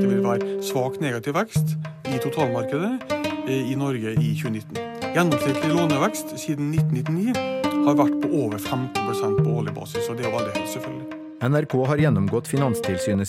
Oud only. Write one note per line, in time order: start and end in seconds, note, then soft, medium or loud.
0.00 0.97 G3 medium
2.05 2.13 C4 medium
2.12 2.39 A#3 medium
2.39 3.16 C4 medium
3.10 3.24 D4 medium
3.24 3.88 D#4 medium
4.75 5.05 A#3 medium
5.02 5.31 C4 medium
5.32 5.39 D4 medium
5.41 5.47 D4 medium
5.49 5.53 D4 medium
5.54 5.62 D4 medium
5.63 5.68 D4 medium
5.69 5.76 D4 medium
5.77 5.85 D4 medium
5.90 6.52 D#4 medium
7.34 7.62 C4 medium
7.64 8.05 D4 medium
8.65 8.95 F4 medium
8.95 9.36 G4 loud
9.95 10.25 A#3 medium
10.23 10.38 C4 medium
10.38 10.53 D4 medium
10.55 11.38 D#4 medium
12.57 12.83 A#3 medium
12.84 13.15 C4 medium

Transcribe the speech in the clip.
det vil være svak negativ vekst i totalmarkedet eh, i Norge i 2019. Gjennomsnittlig lånevekst siden 1999 har vært på over 15% på årlig basis, og det er jo veldig høyt, selvfølgelig. NRK har gjennomgått Finanstilsynet